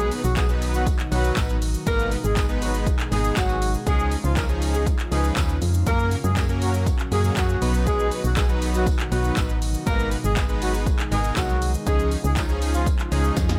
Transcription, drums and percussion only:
0.11 open hi-hat, tambourine, shaker
0.24 tambourine, shaker
0.37 kick, clap, closed hi-hat, tambourine, shaker
0.49 shaker
0.62 open hi-hat, tambourine, shaker
0.74 tambourine, shaker
0.86 kick, closed hi-hat, tambourine, shaker
0.99 clap, shaker
1.12 open hi-hat, tambourine, shaker
1.24 tambourine, shaker
1.37 kick, clap, closed hi-hat, tambourine, shaker
1.49 tambourine, shaker
1.62 open hi-hat, tambourine, shaker
1.74 shaker
1.87 kick, closed hi-hat, tambourine, shaker
1.99 shaker
2.11 open hi-hat, tambourine, shaker
2.24 shaker
2.37 kick, clap, closed hi-hat, tambourine, shaker
2.49 shaker
2.62 open hi-hat, tambourine, shaker
2.74 shaker
2.87 kick, closed hi-hat, tambourine, shaker
2.99 clap, shaker
3.12 open hi-hat, tambourine, shaker
3.24 shaker
3.37 kick, clap, closed hi-hat, tambourine, shaker
3.49 tambourine, shaker
3.62 open hi-hat, tambourine, shaker
3.74 shaker
3.87 kick, closed hi-hat, tambourine, shaker
3.99 shaker
4.11 open hi-hat, tambourine, shaker
4.24 shaker
4.37 kick, clap, closed hi-hat, tambourine, shaker
4.49 shaker
4.62 open hi-hat, tambourine, shaker
4.74 shaker
4.86 kick, closed hi-hat, tambourine, shaker
4.99 clap, shaker
5.12 open hi-hat, tambourine, shaker
5.24 tambourine, shaker
5.36 kick, clap, closed hi-hat, tambourine, shaker
5.49 tambourine, shaker
5.62 open hi-hat, tambourine, shaker
5.74 shaker
5.87 kick, closed hi-hat, tambourine, shaker
5.99 shaker
6.11 open hi-hat, tambourine, shaker
6.24 shaker
6.36 kick, clap, closed hi-hat, tambourine, shaker
6.49 shaker
6.62 open hi-hat, tambourine, shaker
6.74 tambourine, shaker
6.86 kick, closed hi-hat, tambourine, shaker
6.99 clap, shaker
7.12 open hi-hat, tambourine, shaker
7.24 tambourine, shaker
7.37 kick, clap, closed hi-hat, tambourine, shaker
7.49 shaker
7.62 open hi-hat, tambourine, shaker
7.74 shaker
7.87 kick, closed hi-hat, tambourine, shaker
7.99 shaker
8.11 open hi-hat, tambourine, shaker
8.24 tambourine, shaker
8.37 kick, clap, closed hi-hat, tambourine, shaker
8.49 shaker
8.62 open hi-hat, tambourine, shaker
8.74 tambourine, shaker
8.87 kick, closed hi-hat, tambourine, shaker
8.99 clap, shaker
9.12 open hi-hat, tambourine, shaker
9.24 tambourine, shaker
9.37 kick, clap, closed hi-hat, tambourine, shaker
9.49 shaker
9.62 open hi-hat, tambourine, shaker
9.74 shaker
9.87 kick, closed hi-hat, tambourine, shaker
9.99 shaker
10.11 open hi-hat, tambourine, shaker
10.24 shaker
10.37 kick, clap, closed hi-hat, tambourine, shaker
10.49 shaker
10.62 open hi-hat, tambourine, shaker
10.74 tambourine, shaker
10.86 kick, closed hi-hat, tambourine, shaker
10.99 clap, shaker
11.12 open hi-hat, tambourine, shaker
11.24 tambourine, shaker
11.36 kick, clap, closed hi-hat, tambourine, shaker
11.49 tambourine, shaker
11.62 open hi-hat, tambourine, shaker
11.74 shaker
11.87 kick, closed hi-hat, tambourine, shaker
11.99 shaker
12.11 open hi-hat, tambourine, shaker
12.24 shaker
12.36 kick, clap, closed hi-hat, tambourine, shaker
12.49 shaker
12.62 open hi-hat, tambourine, shaker
12.74 shaker
12.86 kick, closed hi-hat, tambourine, shaker
12.99 clap, shaker
13.12 open hi-hat, tambourine, shaker
13.24 shaker
13.36 kick, snare, closed hi-hat, tambourine, shaker
13.49 snare, tambourine, shaker

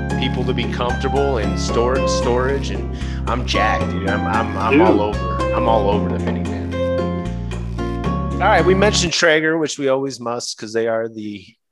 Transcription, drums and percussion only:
0.10 high bongo, high timbale, long guiro, maracas
0.36 high bongo, maracas
0.62 high bongo, high timbale, low timbale, short guiro, claves, maracas
0.89 high bongo, high timbale, short guiro, maracas
1.15 high bongo, long guiro, maracas
1.42 high timbale, claves, maracas
1.69 high bongo, low bongo, low timbale, short guiro, maracas
1.95 high bongo, high timbale, short guiro, maracas
2.21 high bongo, high timbale, long guiro, claves, maracas
2.49 high timbale, maracas
2.75 high bongo, low timbale, short guiro, maracas
3.01 high timbale, short guiro, maracas
3.27 high bongo, high timbale, long guiro, claves, maracas
3.55 maracas
3.80 high bongo, low bongo, high timbale, low timbale, short guiro, claves, maracas
4.07 short guiro, maracas
4.33 high bongo, high timbale, long guiro, maracas
4.60 high bongo, maracas
4.86 high bongo, high timbale, low timbale, short guiro, claves, maracas
5.13 high bongo, high timbale, short guiro, maracas
5.39 high bongo, high timbale, long guiro, maracas
5.57 high timbale
5.66 claves, maracas
5.92 high bongo, low bongo, low timbale, short guiro, maracas
6.10 low timbale
6.19 high bongo, short guiro, maracas
6.27 low timbale
6.45 high bongo, high timbale, long guiro, claves, maracas
6.72 high timbale, maracas
6.98 high bongo, low timbale, short guiro, maracas
7.25 high timbale, short guiro, maracas
7.51 high bongo, high timbale, long guiro, claves, maracas
7.79 maracas
8.04 high bongo, low bongo, high timbale, low timbale, short guiro, claves, maracas
8.30 short guiro, maracas
8.57 high bongo, high timbale, long guiro, maracas
8.85 high bongo, maracas

